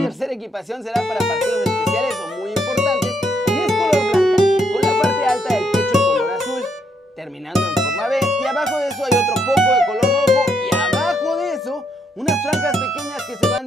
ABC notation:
X:1
M:3/4
L:1/8
Q:"Swing" 1/4=132
K:Dlyd
V:1 name="Steel-string acoustic guitar"
z4 A _B | B A c d e d | c d B G A G | F =G ^G A B A |
G B c _B =B d | z3 ^d e =d | c e f =g ^g e | f e c =c B ^d |
d4 z2 | g f e d e d |]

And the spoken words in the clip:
tercera equipación será para partidos especiales o muy importantes y es color blanca, con la parte alta del pecho en color azul terminando en forma B. Y abajo de eso hay otro poco de color rojo y abajo de eso unas franjas pequeñas que se van